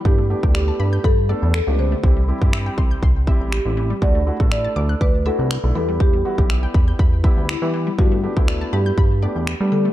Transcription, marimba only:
X:1
M:4/4
L:1/8
Q:1/4=121
K:G
V:1 name="Marimba"
G2 G2 A2 A c- | c4- c z G2 | d2 d2 B A2 A | G6 E2 |
F3 G4 A |]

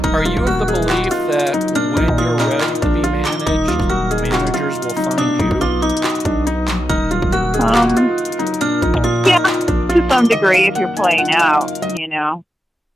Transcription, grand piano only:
X:1
M:4/4
L:1/8
Q:1/4=140
K:Ebm
V:1 name="Grand piano"
E, G, B, E F E2 G, | B,, F, B, =d F =D2 F, | E, G, B, E F E2 G, | =B,, ^F, =B, ^D ^F D2 F, |
E, G, B, E F E2 G, | B,, F, B, =d F =D2 F, | E, G, B, E F E2 G, |]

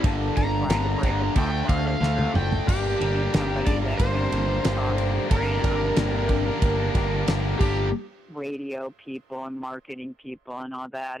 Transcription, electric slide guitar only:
X:1
M:4/4
L:1/16
Q:1/4=91
K:Gm
V:1 name="Electric slide guitar"
z2 b6 g2 f f3 g2 | G6 d2 c8 | B12 z2 G2 | z16 |]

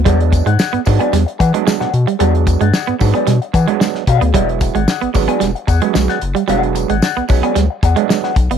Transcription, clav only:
X:1
M:4/4
L:1/16
Q:1/4=112
K:Emix
V:1 name="Clav" clef=bass
[F,G,B,D]3 z3 [F,G,B,D]3 z2 [F,G,B,D]3 z2 | [F,G,B,D]3 z3 [F,G,B,D]3 z2 [F,G,B,D]3 z2 | [F,G,B,E]3 z3 [F,G,B,D]3 z2 [F,G,B,C]3 z2 | [F,=G,^G,B,D]3 z3 [F,G,B,C]3 z2 [F,G,B,D]3 z2 |]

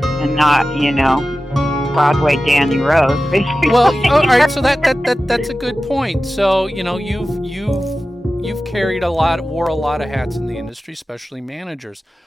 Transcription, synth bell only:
X:1
M:4/4
L:1/8
Q:1/4=157
K:Fm
V:1 name="Synth bell"
e'2 c' f' z4 | d'2 b e'3 z2 | d'2 b d'4- d' | z8 |
z8 | z8 | z8 |]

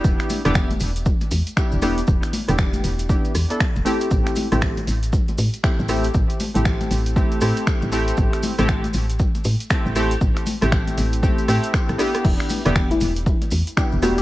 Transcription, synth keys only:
X:1
M:4/4
L:1/16
Q:"Swing 16ths" 1/4=118
K:Ador
V:1 name="Synth keys"
[B,DEG]3 [B,DEG]2 z6 z [B,DEG]2 [B,DEG] z | z3 [B,DEG]4- [B,DEG] [B,DEG]2 z [B,DEA] z2 [A,CEG]2- | [A,CEG]3 [A,CEG]2 z6 z [A,CEG]2 [A,CEG] z | z3 [A,CEG]4- [A,CEG] [A,CEG]2 [A,CEG]4 [A,CEG]2- |
[A,CEG]3 [A,CEG]2 z6 z [A,CEG]2 [A,CEG] z | z3 [A,CEG]4- [A,CEG] [A,CEG]2 [A,CEG]4 [B,DEG]2- | [B,DEG]3 [B,DEG]2 z6 z [B,DEG]2 [B,DEG] z |]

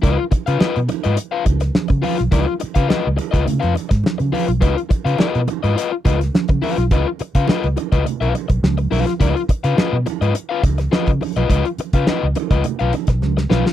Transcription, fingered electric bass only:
X:1
M:4/4
L:1/16
Q:1/4=105
K:Dbmix
V:1 name="Fingered electric bass" clef=bass
D,, z2 D, z C, z A,, z2 D,,2 z D, z C,, | D,, z2 D, z D,, z D,, D, F,, z A,, z D, z C,, | D,, z2 D, z C, z A,, z2 D,,2 z D, z C,, | D,, z2 D, z D,, z D,, z C,, z C,, D,,2 C,, z |
D,, z2 D, z C, z A,, z2 D,,2 z D, z C,, | D,, z2 D, z D,, z D,, z C,, z C,, D,,2 C,, z |]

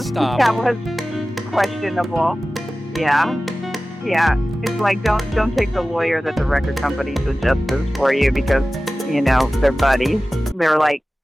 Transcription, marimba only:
X:1
M:4/4
L:1/16
Q:1/4=114
K:Bbm
V:1 name="Marimba"
[B,,A,CDF]3 [B,,A,CDF] z4 [A,,B,CEG]6 [A,,B,CEG]2 | [D,A,CEF]3 [D,A,CE] z4 [G,B,DF]6 [B,,A,CDF]2 | [B,,A,CDF]3 [B,,A,CDF] z4 [A,,B,CEG]4 z4 | [A,CEF]3 [A,CEF] z4 [G,B,DF]6 [A,CDF]2 |
[A,CDF]3 [A,CDF] z4 [B,CEG]6 [B,CEG]2 |]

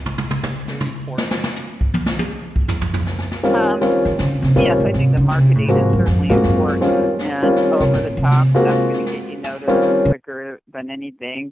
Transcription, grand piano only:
X:1
M:3/4
L:1/8
Q:"Swing" 1/4=160
K:Ebmix
V:1 name="Grand piano"
z6 | z6 | z6 | [E,G,CDF] z [E,G,CDF] z3 |
[E,G,CDF] z4 z | [F,A,B,C_G] z2 [A,B,CFG]3 | [E,G,CDF] z2 [E,G,CDF]3 | z3 [A,B,CF_G]3 |
z3 [E,G,CDF]3 |]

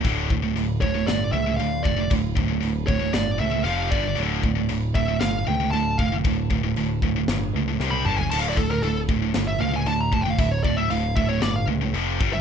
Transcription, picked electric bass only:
X:1
M:4/4
L:1/8
Q:1/4=116
K:Dm
V:1 name="Picked electric bass" clef=bass
D,,, D,,, D,,, D,,, G,,, ^C,, D,, F,,, | D,,, D,,, D,,, D,,, G,,, ^C,, F,,, G,,, | D,,, D,,, D,,, D,,, G,,, ^C,, D,, F,,, | D,,, D,,, D,,, D,,, G,,, ^C,, =C,, G,,, |
D,,, D,,, D,,, D,,, G,,, ^C,, D,, F,,, | D,,, D,,, D,,, D,,, G,,, ^C,, F,,, G,,, |]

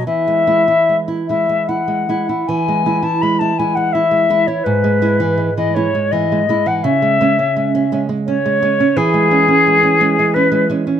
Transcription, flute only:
X:1
M:3/4
L:1/16
Q:1/4=83
K:E
V:1 name="Flute"
e6 e2 f4 | g3 a b a g f e3 c | B4- B d c2 d3 f | e6- e z c4 |
G8 B2 z2 |]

